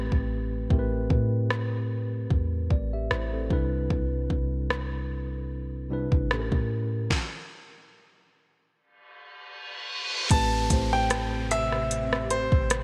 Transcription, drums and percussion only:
0.12 kick
0.70 kick
1.10 kick
1.50 cross-stick
2.30 kick
2.70 kick
3.11 cross-stick
3.50 kick
3.90 kick
4.30 kick
4.70 cross-stick
6.12 kick
6.31 cross-stick
6.52 kick
7.10 kick, snare
10.30 kick, closed hi-hat
10.70 kick, closed hi-hat
11.10 cross-stick, closed hi-hat
11.51 closed hi-hat
11.72 cross-stick
11.91 closed hi-hat
12.13 cross-stick
12.30 closed hi-hat
12.52 kick
12.70 cross-stick, closed hi-hat

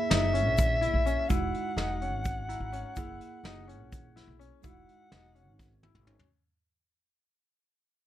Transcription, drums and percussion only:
0.11 snare, closed hi-hat, shaker
0.35 closed hi-hat
0.58 kick, closed hi-hat, shaker
0.82 closed hi-hat
1.06 closed hi-hat, shaker
1.30 kick, closed hi-hat, shaker
1.54 closed hi-hat
1.77 snare, closed hi-hat, shaker
2.02 closed hi-hat
2.25 kick, closed hi-hat, shaker
2.50 closed hi-hat
2.73 closed hi-hat, shaker
2.96 kick, closed hi-hat, shaker
3.21 closed hi-hat
3.44 snare, closed hi-hat, shaker
3.69 closed hi-hat
3.92 kick, closed hi-hat, shaker
4.17 snare, closed hi-hat
4.41 closed hi-hat, shaker
4.63 kick, closed hi-hat, shaker
4.89 closed hi-hat
5.12 snare, closed hi-hat
5.36 closed hi-hat
5.59 kick, snare, shaker
5.83 high tom
5.95 mid tom
6.07 mid tom
6.19 floor tom

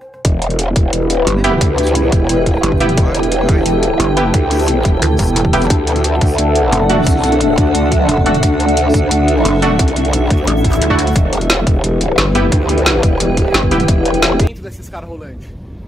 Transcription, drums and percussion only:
0.25 kick, closed hi-hat
0.42 closed hi-hat
0.50 closed hi-hat
0.59 closed hi-hat
0.76 kick, closed hi-hat
0.93 closed hi-hat
1.10 closed hi-hat
1.27 closed hi-hat
1.44 closed hi-hat
1.61 kick, closed hi-hat
1.78 closed hi-hat
1.87 closed hi-hat
1.95 closed hi-hat
2.12 kick, closed hi-hat
2.29 closed hi-hat
2.46 kick, closed hi-hat
2.63 closed hi-hat
2.72 kick
2.80 closed hi-hat
2.89 closed hi-hat
2.97 kick, closed hi-hat
3.15 closed hi-hat
3.23 closed hi-hat
3.32 closed hi-hat
3.49 kick, closed hi-hat
3.66 closed hi-hat
3.83 closed hi-hat
4.00 closed hi-hat
4.17 closed hi-hat
4.34 kick, closed hi-hat
4.51 closed hi-hat
4.59 closed hi-hat
4.68 closed hi-hat
4.85 kick, closed hi-hat
5.02 closed hi-hat
5.19 kick, closed hi-hat
5.36 closed hi-hat
5.45 kick
5.53 closed hi-hat
5.62 closed hi-hat
5.70 kick, closed hi-hat
5.87 closed hi-hat
5.96 closed hi-hat
6.04 closed hi-hat
6.21 kick, closed hi-hat
6.38 closed hi-hat
6.55 closed hi-hat
6.72 closed hi-hat
6.90 closed hi-hat
7.07 kick, closed hi-hat
7.24 closed hi-hat
7.32 closed hi-hat
7.41 closed hi-hat
7.58 kick, closed hi-hat
7.75 closed hi-hat
7.92 kick, closed hi-hat
8.09 closed hi-hat
8.17 kick
8.26 closed hi-hat
8.34 closed hi-hat
8.43 kick, closed hi-hat
8.60 closed hi-hat
8.68 closed hi-hat
8.77 closed hi-hat
8.94 kick, closed hi-hat
9.11 closed hi-hat
9.28 closed hi-hat
9.45 closed hi-hat
9.62 closed hi-hat
9.79 kick, closed hi-hat
9.88 closed hi-hat
9.96 closed hi-hat
10.05 closed hi-hat
10.13 closed hi-hat
10.30 kick, closed hi-hat
10.47 closed hi-hat
10.64 kick, closed hi-hat
10.73 closed hi-hat
10.82 closed hi-hat
10.90 kick
10.99 closed hi-hat
11.07 closed hi-hat
11.16 kick, closed hi-hat
11.33 closed hi-hat
11.41 closed hi-hat
11.50 snare, closed hi-hat
11.67 kick, closed hi-hat
11.84 closed hi-hat
12.01 closed hi-hat
12.18 snare, closed hi-hat
12.35 closed hi-hat
12.52 kick, closed hi-hat
12.69 closed hi-hat
12.78 closed hi-hat
12.86 snare, closed hi-hat
13.03 kick, closed hi-hat
13.20 closed hi-hat
13.37 kick, closed hi-hat
13.54 snare, closed hi-hat
13.63 kick
13.71 closed hi-hat
13.80 closed hi-hat
13.88 kick, closed hi-hat
14.05 closed hi-hat
14.14 closed hi-hat
14.22 snare, closed hi-hat
14.39 kick, closed hi-hat

